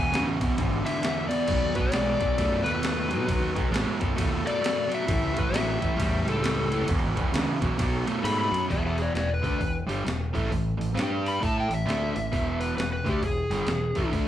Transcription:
Already playing: E2 B2 B3 D4 F#4 G#4 G#5
0.12 D2 E2 C#3, snare, ride
0.41 B1 E2 B2, kick, ride
0.57 G#1 E2 D3, kick, ride
0.85 E2 D3 E5, ride
1.01 E2 D3, snare, ride
1.29 E2 B2 D5, ride
1.46 B1 B2 C#3 F#3 D#4 F#4 A4, kick, crash
1.61 D#2
1.75 B1 B2 F#3 B4, kick, ride
1.92 B1 B2 G#3 D5, snare, ride
2.20 B1 B2 F#3, kick, ride
2.38 F#2 B2 A3, kick, ride
2.64 D#2 B2 A3 B4, ride
2.82 B2 A3, snare, ride
3.10 B2 F#3, ride
3.20 B2, snare
3.27 B1 B2 F#3, kick, ride
3.40 D#2
3.55 B1 B2 F#3, kick, ride
3.71 A1 B2 G#3, ride
3.76 snare
4.00 F#2 B2 F#3, kick, ride
4.15 B2 A3, kick, ride
4.19 D#2
4.45 B2 A3 D5, ride
4.60 B2 A3, ride
4.66 snare
4.88 B2 F#3, ride
4.95 E5
5.02 snare
5.07 A1 A2 E3 C#4 E4 G4 B4, kick, ride
5.22 C#2
5.33 A1 A2 E3, kick, ride
5.39 B4
5.52 A1 A2 F#3, ride
5.56 E5, snare
5.80 A1 A2 E3, kick, ride
5.96 E2 A2 G3, kick, ride
6.24 C#2 A2 G3, ride
6.29 A4
6.42 A2 G3, snare, ride
6.71 A2 E3, ride
6.82 F#1, snare
6.88 E1 E2 B2 D4 F#4 G#4 B4, kick, ride
7.02 G#1
7.16 E1 E2 B2, kick, ride
7.33 D2 E2 C#3, snare, ride
7.61 B1 E2 B2, kick, ride
7.77 B1 B2 F#3 E4 G4 A#4 D5, kick, ride
7.94 D#4 F#4 A4 C#5
8.06 B2 A3, ride
8.24 G#2 B2 A3 B5, ride
8.41 B5
8.51 F#2 B2 F#3, ride
8.68 E1 E2 B2 E3 G#4 E5, kick, open hi-hat
8.86 G#4 E5
8.98 B4 D5, open hi-hat
9.14 E1 E2 B2 B4 D5, snare, open hi-hat
9.34 B4
9.43 D2 D3 A3 D4, kick, open hi-hat
9.59 E1 E2 B2, kick, open hi-hat
9.87 G1 G2 D3 G3, open hi-hat
10.05 E1 E2 B2, snare, open hi-hat
10.33 A1 A2 E3 A3, kick, open hi-hat
10.46 snare
10.51 A1 A2 E3, kick, open hi-hat
10.78 A1 A2 E3, open hi-hat
10.94 G2 G3 D4 G4, open hi-hat
10.99 snare
11.26 B5, open hi-hat
11.41 A2 A3 E4 A4, kick, open hi-hat
11.45 A5
11.60 G5
11.69 A1 A2 E3, open hi-hat
11.74 E5
11.86 D2 D3 A3 D4, open hi-hat
11.90 snare
12.15 A1 A2 E3, open hi-hat
12.32 E1 E2 B2 E3, kick, open hi-hat
12.60 B4, open hi-hat
12.77 E1 E2 B2 B4, snare, open hi-hat
12.93 B4
13.04 D2 D3 A3 D4, kick, open hi-hat
13.09 G4
13.22 E1 E2 B2 G#4, kick, open hi-hat
13.50 G1 G2 D3 G3, open hi-hat
13.67 E1 E2 B2, snare, open hi-hat
13.95 A1 A2 E3 A3, kick, open hi-hat
14.13 D2 D3 A3 D4, kick, open hi-hat

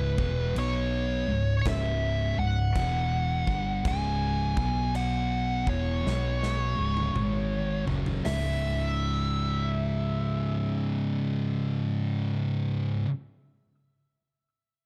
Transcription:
Already playing: C#1 C#2 G#2 C#3 B4
0.18 E1 E2 B2 E3, kick
0.55 B1 B2 F#3 B3, crash
0.59 C#5
1.27 C#1 C#2 G#2
1.61 C#5, crash
1.66 C#1 C#2 G#2 C#3 E5, kick, snare
2.37 C#1 C#2 G#2 F#5
2.76 E1 E2 B2 E3, kick, crash
3.47 G1 G2 D3 G3, kick
3.85 C#1 C#2 G#2 C#3 G#5, kick, crash
4.57 B1 B2 F#3 B3, kick
4.95 F#5, crash
5.67 E1 E2 B2 E3 C#5, kick
6.06 B1 B2 F#3 B3, snare
6.43 snare
6.78 C#1 C#2 G#2 C#3
6.97 high tom
7.15 G#1 G#2 D#3 G#3, mid tom
7.87 F#1 F#2 C#3 F#3, floor tom
8.06 floor tom
8.24 C#1 C#2 G#2 E5, snare, open hi-hat
8.28 C#3

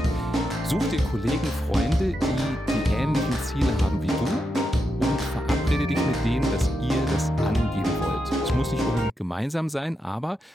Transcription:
Already playing: C4 A4
0.04 A#1 A#2 A3 C4 D4 F4, kick, closed hi-hat, tambourine
0.34 C4 D4 A4 A#4, snare, closed hi-hat, tambourine
0.51 A1 C5, clap, closed hi-hat, tambourine
0.80 C4 D4 A4 C5, snare, closed hi-hat, tambourine
0.98 C2 A4, kick, closed hi-hat, tambourine
1.27 A#1 C4 D4 A4 C5, snare, closed hi-hat, tambourine
1.45 D2 A4 C5, clap, closed hi-hat, tambourine
1.74 G1 D5 F5, kick, snare, closed hi-hat, tambourine
1.91 F1 D#3 A3 G4, kick, closed hi-hat, tambourine
2.14 B4
2.20 D#3 G3 A3 D4 D#4 G4 A4 C5, snare, closed hi-hat, tambourine
2.38 G1 D5, clap, closed hi-hat, tambourine
2.67 D4 D#4 G4 C5 D#5, snare, closed hi-hat, tambourine
2.85 A1 D#4, kick, closed hi-hat, tambourine
3.15 D4 D#4 G4 C5, snare, closed hi-hat, tambourine
3.32 C2 A4, clap, closed hi-hat, tambourine
3.61 D2 D4 D#4 G4 A4, kick, snare, closed hi-hat, tambourine
3.79 D#2 D#3 A#3 C4 D#4 A#4, kick, closed hi-hat, tambourine
4.08 F3 G3 C4 D#4 G4 A#4, snare, closed hi-hat, tambourine
4.26 G2, clap, closed hi-hat, tambourine
4.55 C4 D#4 G4 A#4, snare, closed hi-hat, tambourine
4.73 A#1, kick, closed hi-hat, tambourine
5.01 C4 D#4 G4 A#4, snare, closed hi-hat, tambourine
5.20 C2 A#4, clap, closed hi-hat, tambourine
5.48 D#2 C4 D#4 G4 A4 C5, kick, snare, closed hi-hat, tambourine
5.67 F2 D#4 F4 D5, kick, closed hi-hat, tambourine
5.89 D5
5.94 D#3 G3 A#3 D#4 F4 G4 A#4 D#5, snare, closed hi-hat, tambourine
6.13 A#1 C5, clap, closed hi-hat, tambourine
6.42 D#4 F4 G4 A4, snare, closed hi-hat, tambourine
6.61 C2 G4, kick, closed hi-hat, tambourine
6.90 D#4 F4 G4 C5, snare, closed hi-hat, tambourine
7.08 D#2, snare, clap, tambourine
7.38 D#4 F4 G4 A4, mid tom, tambourine
7.46 floor tom
7.54 G#1 G#2 D#3 G#3 C4 D#4 F4, kick, closed hi-hat
7.83 C4 D#4 F4 G#4, snare, closed hi-hat
8.00 C2 G#4, closed hi-hat
8.29 C4 D#4 F4 G#4, snare, closed hi-hat
8.40 C4 D#4 F4 G#4 B4
8.47 A#1 A#2 G3 A#3 D#4 G4 C5, kick, closed hi-hat
8.79 A#3 D#4 G4 A#4, snare, closed hi-hat
8.87 A#3 D#4 G4 A#4
8.94 C2 D#4 G4 A#4, closed hi-hat

